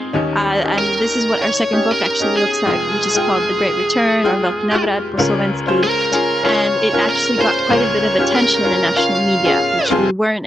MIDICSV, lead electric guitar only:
0, 0, Header, 1, 2, 480
1, 0, Start_track
1, 0, Tempo, 630252
1, 106, Time_signature, 4, 2, 24, 8
1, 7705, End_track
2, 0, Start_track
2, 0, Title_t, "Lead electric guitar"
2, 0, Program_c, 0, 29
2, 597, Note_on_c, 0, 70, 72
2, 1081, Note_on_c, 0, 73, 82
2, 1086, Note_off_c, 0, 70, 0
2, 1454, Note_on_c, 0, 70, 76
2, 1459, Note_off_c, 0, 73, 0
2, 1800, Note_off_c, 0, 70, 0
2, 1803, Note_on_c, 0, 68, 61
2, 3686, Note_off_c, 0, 68, 0
2, 4443, Note_on_c, 0, 70, 71
2, 4885, Note_off_c, 0, 70, 0
2, 4914, Note_on_c, 0, 73, 77
2, 5398, Note_on_c, 0, 70, 81
2, 5405, Note_off_c, 0, 73, 0
2, 5640, Note_off_c, 0, 70, 0
2, 5640, Note_on_c, 0, 72, 79
2, 5869, Note_off_c, 0, 72, 0
2, 5872, Note_on_c, 0, 73, 93
2, 6358, Note_on_c, 0, 70, 90
2, 6363, Note_off_c, 0, 73, 0
2, 6802, Note_off_c, 0, 70, 0
2, 6832, Note_on_c, 0, 77, 93
2, 7518, Note_off_c, 0, 77, 0
2, 7705, End_track
0, 0, End_of_file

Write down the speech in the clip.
Uh, and this is what our second book actually looks at, which is called The Great Return or Veľký Návrat po Slovensky. And it actually got quite a bit of attention in national media, which we weren't